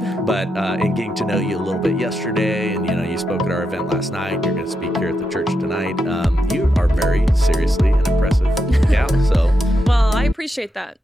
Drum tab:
HH |-x-x-x-x|-x-x-x-x|-x-x-x-x|-x-x-x-x|
BD |--------|--------|--------|o-o-o-o-|

HH |-x-x-x-x|
BD |o-o-o-o-|